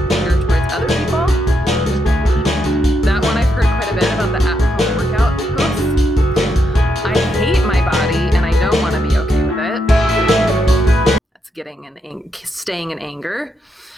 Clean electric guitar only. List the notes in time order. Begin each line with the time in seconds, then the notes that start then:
0.10 F#4 A4
0.49 E4 G#4
0.78 F#4 A4
0.88 E4 G#4
1.08 F#4 A4
1.28 C#4 F#4
1.47 E4 G#4
1.67 G#4 B4
1.86 F#4 A4
2.06 E4 G#4
2.25 F#4 A4
2.45 E4 G#4
2.64 D4 F#4
3.03 F#4 A4
3.23 E4 A4
3.62 E4 G#4
3.91 F#4 A4
4.01 E4 G#4
4.20 F#4 A4
4.40 C#4 F#4
4.60 E4 G#4
4.80 G#4 B4
4.99 F#4 A4
5.19 C#4 G#4
5.39 F#4 A4
5.58 C#4 G#4
5.78 D4 F#4
6.17 F#4 A4
6.37 F#4 A4
6.75 E4 G#4
7.05 F#4 A4
7.14 E4 G#4
7.34 G#4 B4
7.54 C#4 F#4
7.73 E4 G#4
7.93 G#4 B4
8.13 E4 G#4
8.32 E4 A4
8.52 G#4 B4
8.72 E4 A4
8.91 F#4 A4
9.30 D4 F#4
9.49 A3 E4
9.88 E4 G#4
10.17 F#4 A4
10.27 E4 G#4
10.47 F#4 A4
10.67 C#4 F#4
10.86 E4 G#4
11.06 G#4 B4